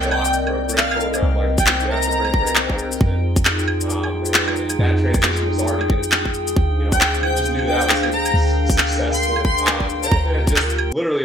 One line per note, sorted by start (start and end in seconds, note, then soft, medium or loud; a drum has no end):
0.00 1.21 C2 medium
0.00 2.97 C4 medium
0.00 2.97 A#4 medium
0.00 1.21 D5 medium
0.00 2.97 D#5 medium
0.00 10.93 G5 medium
0.00 shaker soft
0.10 0.35 G5 medium
0.10 claves medium
0.25 shaker medium
0.33 shaker soft
0.47 claves soft
0.69 shaker medium
0.77 1.01 F5 medium
0.77 clap loud
0.91 claves medium
1.00 shaker soft
1.14 claves soft
1.14 shaker medium
1.22 2.99 C2 medium
1.22 2.98 C5 medium
1.58 1.64 G5 medium
1.58 kick loud
1.58 shaker medium
1.67 1.76 G5 medium
1.67 clap loud
1.80 shaker soft
1.90 2.53 A#5 medium
2.02 shaker medium
2.11 shaker soft
2.25 claves soft
2.34 kick loud
2.47 shaker medium
2.56 clap loud
2.70 kick medium
2.78 shaker soft
2.92 shaker medium
3.00 4.77 F2 medium
3.00 6.52 D#4 medium
3.00 6.52 F4 medium
3.00 10.07 G#4 medium
3.00 kick loud
3.36 kick loud
3.36 shaker medium
3.45 clap loud
3.59 shaker soft
3.68 claves medium
3.81 shaker medium
3.90 shaker soft
4.03 claves soft
4.25 shaker medium
4.34 clap loud
4.48 claves medium
4.56 shaker soft
4.70 claves soft
4.70 shaker medium
4.79 6.55 F2 medium
5.14 kick loud
5.14 shaker medium
5.23 clap loud
5.36 shaker soft
5.59 shaker medium
5.68 shaker soft
5.81 claves soft
5.90 kick loud
6.03 shaker medium
6.12 clap loud
6.25 kick medium
6.34 shaker soft
6.47 shaker medium
6.56 8.32 D2 medium
6.56 10.08 D4 medium
6.56 8.32 C5 medium
6.56 10.09 F5 medium
6.56 kick loud
6.92 7.15 G5 medium
6.92 kick loud
6.92 shaker medium
7.01 clap loud
7.14 shaker soft
7.23 7.46 G5 medium
7.23 claves medium
7.37 shaker medium
7.45 shaker soft
7.59 claves soft
7.67 7.91 G5 medium
7.81 shaker medium
7.89 clap loud
8.03 claves medium
8.12 8.36 A#5 medium
8.12 shaker soft
8.25 claves soft
8.25 shaker medium
8.34 10.10 D2 medium
8.34 10.93 A#4 medium
8.70 kick loud
8.70 shaker medium
8.78 clap loud
8.92 shaker soft
9.13 9.37 C6 medium
9.13 shaker medium
9.23 shaker soft
9.36 claves soft
9.44 9.68 C6 medium
9.44 kick loud
9.58 shaker medium
9.67 clap loud
9.80 kick medium
9.89 shaker soft
10.03 10.17 A#5 loud
10.03 shaker medium
10.10 10.93 D2 medium
10.10 10.93 F4 medium
10.10 10.93 G4 medium
10.10 kick loud
10.47 kick loud
10.47 shaker medium
10.56 clap loud
10.70 shaker soft
10.78 claves medium